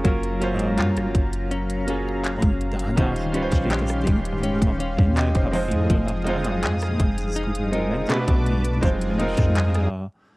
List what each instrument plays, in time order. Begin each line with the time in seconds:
Already playing: clean electric guitar C#4 G#4
0.03 808-style bass F#1, grand piano F#3 A#3 C#4 F4 A#4, clean electric guitar F#3, analog synth pad F#3 F5 A#5, kick, closed hi-hat
0.23 closed hi-hat
0.40 grand piano F#3 A#3 C#4 F4 C5, clean electric guitar C#4, closed hi-hat
0.59 closed hi-hat
0.77 808-style bass F#2, clean electric guitar F4, clap, closed hi-hat
0.96 808-style bass F#1, cross-stick, closed hi-hat
1.15 808-style bass F#1, kick, closed hi-hat
1.33 closed hi-hat
1.51 clean electric guitar C#4, closed hi-hat
1.70 closed hi-hat
1.86 grand piano F#3 A#3 C#4 F4 G#4, clean electric guitar C#4, closed hi-hat
2.24 clap, closed hi-hat
2.42 808-style bass F#1, kick, closed hi-hat
2.61 closed hi-hat
2.79 closed hi-hat
2.96 808-style bass D#1, clean electric guitar D#3, grand piano G3 C#4 D#4 F4 C5, analog synth pad C#4 G4 C6, kick, closed hi-hat
3.16 closed hi-hat
3.32 808-style bass C#1, grand piano G3 C#4 D#4 F4 B4, clean electric guitar C#4, closed hi-hat
3.42 grand piano C5
3.52 808-style bass A#1, kick, closed hi-hat
3.70 clean electric guitar G4, clap, closed hi-hat
3.89 cross-stick, closed hi-hat
4.07 808-style bass D#1, kick, closed hi-hat
4.25 closed hi-hat
4.43 clean electric guitar C#4, closed hi-hat
4.62 808-style bass D#1, kick, closed hi-hat
4.80 clean electric guitar C#4, grand piano F5, closed hi-hat
4.98 808-style bass D#2, kick
5.17 grand piano G4 D#5 G5, clap, closed hi-hat
5.35 808-style bass F1, grand piano D#4 C5, kick, closed hi-hat
5.52 clean electric guitar F3, grand piano G#3 C4 D#4 F4 C5 D#5, analog synth pad G#4 D#6, closed hi-hat, open hi-hat
5.72 808-style bass F2, closed hi-hat
5.90 808-style bass F1, clean electric guitar F3, kick, closed hi-hat
6.08 closed hi-hat
6.25 grand piano G#3 C4 D#4 F4 C5, clean electric guitar D#4, closed hi-hat
6.45 closed hi-hat
6.63 808-style bass F2, clean electric guitar G#4, clap, closed hi-hat
6.82 cross-stick, closed hi-hat
7.00 808-style bass F1, kick, closed hi-hat
7.18 closed hi-hat
7.36 clean electric guitar D#4, closed hi-hat
7.55 closed hi-hat
7.71 grand piano G#3 C4 D#4 F4 A#4, clean electric guitar D#4, closed hi-hat
8.08 clean electric guitar B2, grand piano A3 B3 C#4 F#4 B4, analog synth pad B4 A5 D6, clap, closed hi-hat
8.16 grand piano D4
8.28 808-style bass B1, kick, closed hi-hat
8.46 closed hi-hat
8.65 closed hi-hat
8.81 808-style bass F1, clean electric guitar F3, grand piano G#3 C4 D#4 F4 C5, analog synth pad G#4 F5 D#6, kick, closed hi-hat
9.01 closed hi-hat
9.18 grand piano G#3 C4 D#4 F4 A#4, clean electric guitar D#4, closed hi-hat
9.37 808-style bass F2, kick, cross-stick, closed hi-hat
9.55 clean electric guitar G#4, clap, closed hi-hat
9.74 cross-stick, closed hi-hat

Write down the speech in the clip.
Ähm, und danach schlägt das Ding einfach nur noch eine Kapriole nach der anderen. Du hast immer diese skurrilen Momente, die, diese Menschen, die da